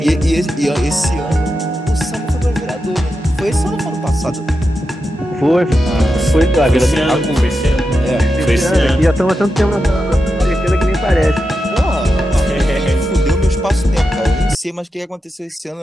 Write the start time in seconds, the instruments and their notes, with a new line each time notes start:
Already playing: tine electric piano D#3 C#4 E4 F#4 D#5
0.08 cross-stick, mid tom, shaker
0.21 kick, low conga, shaker
0.35 high conga, shaker
0.49 cross-stick, shaker
0.63 tine electric piano A#4 F#5, high conga, shaker
0.76 kick, clap, shaker
0.91 tine electric piano C#5 A#5, high conga, shaker
1.04 tine electric piano G#5, kick, cross-stick, low conga, shaker
1.18 tine electric piano A#4 F#5
1.28 tine electric piano E3 D#4, kick, shaker
1.33 tine electric piano G#4 F#5
1.46 high conga, shaker
1.60 shaker
1.74 shaker
1.87 kick, low conga, shaker
2.01 cross-stick, high conga, shaker
2.14 cross-stick, shaker
2.28 mid tom, shaker
2.42 kick, low conga, shaker
2.55 cross-stick, high conga, shaker
2.69 cross-stick, shaker
2.83 high conga, shaker
2.96 kick, clap, shaker
3.11 high conga, shaker
3.24 kick, low conga, shaker
3.39 cross-stick
3.48 tine electric piano E3 D#4
3.52 tine electric piano G#4 G#5, kick, shaker
3.66 high conga, shaker
3.79 cross-stick, shaker
3.94 shaker
4.07 kick, low conga, shaker
4.21 high conga, shaker
4.34 shaker
4.48 cross-stick, mid tom, shaker
4.62 kick, low conga, shaker
4.76 high conga, shaker
4.89 cross-stick, shaker
5.04 high conga, shaker
5.18 alto saxophone F#4
5.68 log drum bass C#2, tine electric piano C#3 B3 E4, kick, crash, impact, shaker
5.73 tine electric piano F#4 D#5, alto saxophone B4
5.86 high conga, shaker
6.00 log drum bass C#2, alto saxophone C#5, open hi-hat, shaker
6.14 shaker
6.27 kick, low conga, shaker
6.41 log drum bass B1, cross-stick, high conga, shaker
6.54 alto saxophone B4, cross-stick, open hi-hat, shaker
6.69 log drum bass C#2, mid tom, shaker
6.82 kick, low conga, shaker
6.96 cross-stick, high conga, shaker
7.09 cross-stick, open hi-hat, shaker
7.24 high conga, shaker
7.36 log drum bass C#2, alto saxophone B4, kick, clap, shaker
7.51 high conga, shaker
7.65 log drum bass F#1, kick, open hi-hat, low conga, shaker
7.79 cross-stick
7.88 log drum bass C#2, tine electric piano C#3 B3 E4, kick, shaker
7.94 tine electric piano F#4 D#5, alto saxophone C#5
8.06 high conga, shaker
8.20 log drum bass C#2, cross-stick, open hi-hat, shaker
8.34 shaker
8.47 kick, low conga, shaker
8.61 high conga, shaker
8.74 log drum bass B1, open hi-hat, shaker
8.89 cross-stick, mid tom, shaker
9.02 kick, low conga, shaker
9.16 high conga, shaker
9.29 cross-stick, open hi-hat, shaker
9.44 high conga, shaker
9.56 tine electric piano C#3 B3 E4 F#4 D#5, alto saxophone A#4, kick, clap, shaker
9.71 high conga, shaker
9.81 log drum bass F#1, tine electric piano F#3 E4 G#4, kick, cross-stick, open hi-hat, low conga, shaker
9.87 tine electric piano A#4 C#5
9.95 tine electric piano E5
10.12 log drum bass F#1, alto saxophone C#5, kick, shaker
10.26 high conga, shaker
10.40 log drum bass F#1, alto saxophone E5, open hi-hat, shaker
10.54 shaker
10.67 kick, low conga, shaker
10.81 log drum bass G#1, cross-stick, high conga, shaker
10.94 alto saxophone F#5, cross-stick, open hi-hat, shaker
11.09 log drum bass A#1, mid tom, shaker
11.22 alto saxophone E5, kick, low conga, shaker
11.36 cross-stick, high conga, shaker
11.50 alto saxophone E5, cross-stick, open hi-hat, shaker
11.64 high conga, shaker
11.77 log drum bass A#1, kick, clap, shaker
11.92 high conga, shaker
12.01 log drum bass F#1, tine electric piano F#3 E4 G#4, kick, open hi-hat, low conga, shaker
12.06 tine electric piano A#4 C#5, alto saxophone C#5
12.15 tine electric piano D#5, cross-stick
12.32 log drum bass F#1, alto saxophone C#5, kick, shaker
12.47 high conga, shaker
12.60 log drum bass F#1, alto saxophone A#4, cross-stick, open hi-hat, shaker
12.74 shaker
12.88 kick, low conga, shaker
13.02 high conga, shaker
13.15 log drum bass G#1, open hi-hat, shaker
13.29 cross-stick, mid tom, shaker
13.43 log drum bass F#1, kick, low conga, shaker
13.56 high conga, shaker
13.70 log drum bass A#1, cross-stick, open hi-hat, shaker
13.84 log drum bass G#1, high conga, shaker
13.97 log drum bass F#1, alto saxophone F#5, kick, clap, shaker
14.12 cross-stick, high conga, shaker
14.25 log drum bass G#1, kick, cross-stick, open hi-hat, low conga, shaker
14.39 log drum bass F#1, shaker
14.49 tine electric piano D#3 D#4